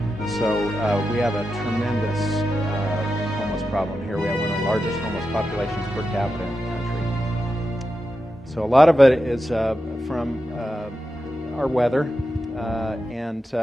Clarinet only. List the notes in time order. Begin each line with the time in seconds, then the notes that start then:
0.19 A#4
0.86 G#4
1.51 F#4
1.85 D#4
2.52 C#4
2.84 D#4
4.18 B4
4.85 A#4
5.18 G#4
5.54 F#4
6.27 F4